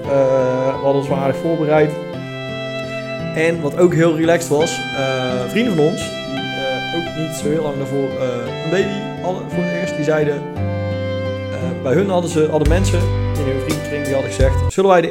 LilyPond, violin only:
\new Staff \with { instrumentName = "Violin" } { \time 6/8 \key c \major \tempo 4. = 57 b'4. c''4. | e''2~ e''8 r8 | r8 g''4 e''4. | g''4 e''8 c''4. |
e''4 r8 d''4 r8 | c''2~ c''8 r8 | b'4 c''8 d''4 b'8 | }